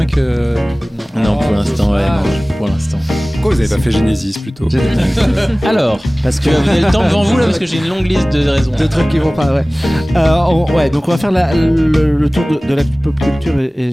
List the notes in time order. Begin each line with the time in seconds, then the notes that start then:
Already playing: C2
0.13 C#2, kick, cross-stick, closed hi-hat
0.39 A#2 F3
0.55 F3 A#3 C#4 F4 A#4 C#5, closed hi-hat
0.80 A#2 F3 A#4 C#5, cross-stick, closed hi-hat
0.99 snare
1.23 A#1 D#2 G2 A#2, snare
1.40 D#2 A#2 G3 A#3 D#4 G4 A#4 D#5, snare
1.65 D#2 A#2 G3 A#3 D#4, snare
1.82 C2, kick, mid tom
2.07 D#2 A#2 C3, mid tom
2.24 C#2 D#3 G3 A#3 D#4 G4 A#4 D#5, snare
2.50 D#2 A#2 G3 A#3 D#4 G4 A#4 D#5, floor tom
2.67 D#2 A#2, crash
2.92 D#2 A#2
3.09 C3 G3 A#3 D#4 G4 A#4 D#5, closed hi-hat
3.34 C2 D#2 A#2 G3 A#3 D#4, closed hi-hat
3.51 C#2 C3, kick, cross-stick, closed hi-hat
3.77 D#2 A#2 C3
3.94 D#3 G3 A#3 D#4 G4 A#4 D#5, closed hi-hat
4.18 D#2 A#2, closed hi-hat
4.36 C3, closed hi-hat
4.61 D#2 A#2
4.78 A#1 A#2 G3 A#3 D#4 G4 A#4 D#5, closed hi-hat
5.03 D#2 A#2 G3 A#3 D#4, closed hi-hat
5.20 C2 A#2, kick, cross-stick, closed hi-hat
5.46 D#2 A#2
5.62 G2 G3 A#3 D#4 G4 A#4 D#5, closed hi-hat
5.87 D#2 A#2 G3 A#3 D#4, closed hi-hat
6.05 C#2 A#2, closed hi-hat
6.31 C#3
6.46 C3 G#3 C#4 F4 G#4 C#5, closed hi-hat
6.71 D#2 A#2 C#3 G#3 C#4 F4, closed hi-hat
6.88 F2 C3, kick, cross-stick, closed hi-hat
7.14 C3 C#3
7.30 C#3 G#3 C#4 F4 G#4 C#5, closed hi-hat
7.56 C#3 G#4 C#5, closed hi-hat
7.73 C3, closed hi-hat
7.99 G#1 G#2 D#3
8.14 C2 A#2 G#3 C4 D#4 G#4 C5, closed hi-hat
8.40 G#2 D#3 G#3 C4 D#4, closed hi-hat
8.58 G#1 A#2, kick, cross-stick, closed hi-hat
8.83 G#2 D#3
8.99 C#2 G#2 G#3 C4 D#4 G#4 C5, closed hi-hat
9.24 G#2 D#3 G#3 C4 D#4 G#4 C5, closed hi-hat
9.41 D#2 A#2, closed hi-hat
9.67 D#2 A#2
9.83 C3 G3 A#3 D#4 G4 A#4, closed hi-hat
10.08 C2 D#2 A#2 G3 A#3 D#4, closed hi-hat
10.25 C#2 C3, kick, cross-stick, closed hi-hat
10.51 D#2 A#2 C3
10.68 D#3 G3 A#3 D#4 G4 A#4, closed hi-hat
10.93 D#2 A#2, cross-stick, closed hi-hat
11.10 C3, closed hi-hat
11.35 D#2 A#2
11.52 A#1 A#2 G3 A#3 D#4 G4 A#4, closed hi-hat
11.77 D#2 A#2 G3 A#3 D#4, closed hi-hat
11.94 C2 A#2, kick, cross-stick, closed hi-hat
12.20 D#2 A#2
12.36 G2 G3 A#3 D#4 G4 A#4, closed hi-hat
12.61 D#2 A#2 G3 A#3 D#4, closed hi-hat
12.79 C#2 A#2, closed hi-hat
13.05 C#3
13.21 C3 G#3 C#4 F4 G#4 C#5, closed hi-hat
13.46 D#2 A#2 C#3 G#3 C#4 F4, closed hi-hat